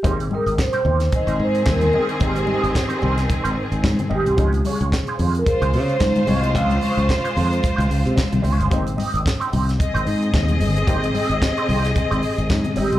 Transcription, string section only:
X:1
M:4/4
L:1/8
Q:"Swing 16ths" 1/4=111
K:Ab
V:1 name="String section"
z4 [E,CA]4- | [E,CA]8 | z4 [A,Fc]4- | [A,Fc]8 |
z4 [CAe]4- | [CAe]8 |]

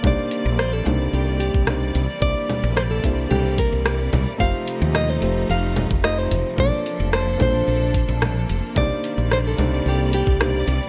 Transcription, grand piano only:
X:1
M:4/4
L:1/16
Q:1/4=110
K:Cdor
V:1 name="Grand piano"
[B,DEGc]6 [B,DEGc]6 [B,DEGc] z3 | [B,D=EGc]6 [B,DEGc]8- [B,DEGc]2 | [A,EFGc]6 [A,EFGc]6 [A,EFGc] z3 | [B,DFAc]6 [B,DFAc]8- [B,DFAc]2 |
[B,DEGc]6 [B,DEGc]6 [B,DEGc] z3 |]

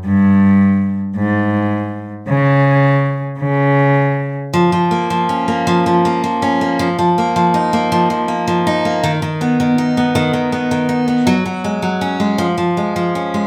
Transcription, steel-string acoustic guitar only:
X:1
M:6/8
L:1/16
Q:3/8=54
K:A#phr
V:1 name="Steel-string acoustic guitar" clef=bass
z12 | z12 | E, E, A, E, C A, E, E, A, E, C A, | E, E, A, E, D A, E, E, A, E, D A, |
D, D, B, D, D B, D, D, B, D, D B, | F, F, G, F, C G, E, E, G, E, C G, |]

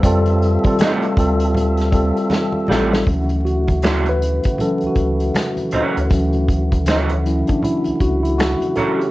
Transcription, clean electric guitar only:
X:1
M:4/4
L:1/16
Q:"Swing 16ths" 1/4=79
K:D
V:1 name="Clean electric guitar"
z4 [G,A,E] z8 z [G,A,E] z | z4 [F,CE] z8 z [F,CE] z | z4 [F,CE] z8 z [F,CE] z |]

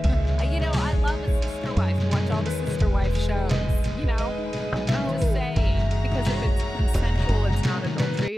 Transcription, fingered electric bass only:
X:1
M:4/4
L:1/16
Q:"Swing 16ths" 1/4=87
K:C#dor
V:1 name="Fingered electric bass" clef=bass
C,,8- C,,2 F,,4 E,,2 | E,,,8- E,,,3 B,,,4- B,,, | F,,,8 E,,,2 F,,,2 z4 |]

